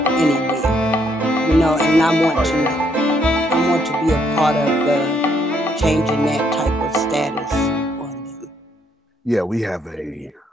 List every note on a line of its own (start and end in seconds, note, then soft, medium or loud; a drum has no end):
0.05 0.53 G3 soft
0.05 0.47 C4 medium
0.05 0.54 C4 soft
0.05 0.33 E4 medium
0.05 0.34 G4 medium
0.05 0.34 C5 medium
0.05 0.32 E5 medium
0.05 0.34 G5 medium
0.05 bombo rim medium
0.09 0.54 E4 soft
0.33 0.49 E4 soft
0.33 0.50 C5 medium
0.33 0.49 E5 soft
0.33 0.49 G5 medium
0.33 bombo rim soft
0.49 0.63 E4 soft
0.49 0.62 C5 medium
0.49 0.64 G5 soft
0.49 bombo rim medium
0.63 1.21 A2 medium
0.63 1.18 A3 medium
0.63 0.91 E4 medium
0.63 0.92 A4 medium
0.63 0.93 C5 medium
0.63 0.90 E5 medium
0.63 0.92 A5 medium
0.63 bombo low medium
0.79 bombo rim soft
0.92 1.06 E4 medium
0.92 1.06 A4 medium
0.92 1.07 E5 medium
0.92 1.05 A5 medium
0.92 bombo rim medium
1.06 1.19 E4 soft
1.06 1.19 A4 soft
1.06 1.20 A5 soft
1.06 bombo rim soft
1.20 1.68 A3 medium
1.20 1.52 C4 medium
1.20 1.69 C4 soft
1.20 1.49 E4 medium
1.20 1.69 E4 medium
1.20 1.49 A4 medium
1.20 1.50 C5 medium
1.20 1.48 E5 medium
1.20 1.49 A5 medium
1.37 bombo rim medium
1.49 1.78 D4 medium
1.49 1.64 E4 soft
1.49 1.64 A4 medium
1.49 1.64 E5 medium
1.49 1.63 A5 medium
1.49 bombo low medium
1.64 1.79 E4 soft
1.64 1.78 A4 soft
1.64 1.79 A5 soft
1.79 2.26 A3 soft
1.79 2.26 C4 soft
1.79 2.06 E4 medium
1.79 2.07 E4 medium
1.79 2.26 E4 medium
1.79 2.07 A4 medium
1.79 2.08 C5 medium
1.79 2.06 E5 medium
1.79 2.07 A5 medium
1.79 bombo rim medium
1.95 bombo rim soft
2.08 2.35 E4 medium
2.08 2.22 E4 medium
2.08 2.22 A4 soft
2.08 2.22 E5 soft
2.08 2.21 A5 medium
2.22 2.36 E4 soft
2.22 2.36 A4 soft
2.22 2.36 A5 soft
2.22 bombo rim soft
2.36 2.93 E2 medium
2.36 2.90 C4 medium
2.36 2.64 E4 medium
2.36 2.64 A4 medium
2.36 2.65 C5 medium
2.36 2.64 E5 medium
2.36 2.65 A5 medium
2.36 bombo low medium
2.53 bombo rim soft
2.65 2.80 E4 medium
2.65 2.79 A4 medium
2.65 2.80 E5 medium
2.65 2.79 A5 medium
2.65 bombo rim medium
2.80 2.93 E4 soft
2.80 2.93 A4 soft
2.80 2.94 A5 medium
2.80 bombo rim soft
2.94 3.41 A3 medium
2.94 3.41 C4 soft
2.94 3.21 D4 medium
2.94 3.21 E4 medium
2.94 3.41 E4 medium
2.94 3.21 A4 medium
2.94 3.23 C5 medium
2.94 3.20 E5 medium
2.94 3.22 A5 medium
3.10 bombo rim soft
3.21 3.36 E4 soft
3.21 3.49 E4 medium
3.21 3.36 A4 soft
3.21 3.37 E5 medium
3.21 3.35 A5 medium
3.21 bombo low medium
3.36 3.50 E4 soft
3.36 3.50 A4 soft
3.36 3.51 A5 medium
3.50 3.98 A3 soft
3.50 3.92 C4 medium
3.50 3.98 C4 soft
3.50 3.79 E4 medium
3.50 3.98 E4 soft
3.50 3.79 A4 medium
3.50 3.80 C5 medium
3.50 3.78 E5 medium
3.50 3.79 A5 medium
3.50 bombo rim medium
3.67 bombo rim soft
3.79 3.94 E4 medium
3.79 3.93 A4 medium
3.79 3.94 E5 soft
3.79 3.92 A5 medium
3.93 4.07 E4 soft
3.93 4.06 A4 medium
3.93 4.08 A5 soft
3.93 bombo rim soft
4.07 4.65 D3 medium
4.07 4.68 A3 medium
4.07 4.36 A4 medium
4.07 4.37 D5 medium
4.07 4.37 F5 medium
4.07 bombo low medium
4.24 bombo rim soft
4.37 4.52 A4 medium
4.37 4.52 D5 medium
4.37 4.51 F5 medium
4.37 bombo rim medium
4.52 4.65 D5 soft
4.52 4.66 F5 medium
4.52 bombo rim soft
4.66 5.12 A3 medium
4.66 4.97 C4 medium
4.66 5.12 D4 soft
4.66 5.13 F4 medium
4.66 4.94 A4 medium
4.66 4.95 D5 medium
4.66 4.95 F5 medium
4.81 bombo rim soft
4.95 5.54 D4 medium
4.95 5.09 A4 soft
4.95 5.10 D5 medium
4.95 5.09 F5 medium
5.10 5.24 D5 soft
5.10 5.24 F5 soft
5.23 5.70 F3 soft
5.23 5.69 A3 soft
5.23 5.69 D4 soft
5.23 5.52 A4 medium
5.23 5.53 D5 medium
5.23 5.53 F5 medium
5.23 bombo rim medium
5.39 bombo rim soft
5.52 5.81 E4 medium
5.52 5.67 A4 medium
5.52 5.67 D5 medium
5.52 5.67 F5 medium
5.67 5.82 D5 soft
5.67 5.81 F5 soft
5.67 bombo rim medium
5.81 6.36 A2 medium
5.81 6.91 A3 medium
5.81 6.09 E4 medium
5.81 6.10 A4 medium
5.81 6.10 C5 medium
5.81 6.09 E5 medium
5.81 6.10 A5 medium
5.81 bombo low medium
6.09 6.24 E4 medium
6.09 6.24 A4 medium
6.09 6.23 E5 medium
6.09 6.22 A5 medium
6.09 bombo rim medium
6.24 6.37 E4 soft
6.24 6.38 A4 soft
6.24 6.38 A5 medium
6.38 6.83 A3 medium
6.38 6.84 C4 soft
6.38 6.65 E4 medium
6.38 6.84 E4 medium
6.38 6.66 A4 medium
6.38 6.66 C5 medium
6.38 6.64 E5 medium
6.38 6.66 A5 medium
6.38 bombo rim soft
6.52 bombo rim medium
6.66 6.80 E4 medium
6.66 6.80 A4 medium
6.66 6.80 E5 medium
6.66 6.80 A5 medium
6.66 bombo low medium
6.81 6.93 E4 soft
6.81 6.94 A4 soft
6.81 6.94 A5 soft
6.94 7.40 A3 soft
6.94 7.40 C4 soft
6.94 7.22 E4 medium
6.94 7.41 E4 soft
6.94 7.23 A4 medium
6.94 7.23 C5 medium
6.94 7.22 E5 medium
6.94 7.23 A5 medium
6.94 bombo rim medium
7.23 7.37 E4 medium
7.23 7.36 A4 soft
7.23 7.37 E5 medium
7.23 7.36 A5 medium
7.23 bombo rim soft
7.37 7.50 E4 soft
7.37 7.51 A4 medium
7.37 7.51 A5 medium
7.37 bombo rim medium
7.50 7.78 A2 soft
7.50 7.78 E3 soft
7.50 7.79 A3 medium
7.50 7.78 C#4 medium
7.50 7.74 E4 medium
7.50 7.74 A4 medium
7.50 7.73 C#5 medium
7.50 7.74 E5 medium
7.50 7.74 A5 medium
7.50 bombo low medium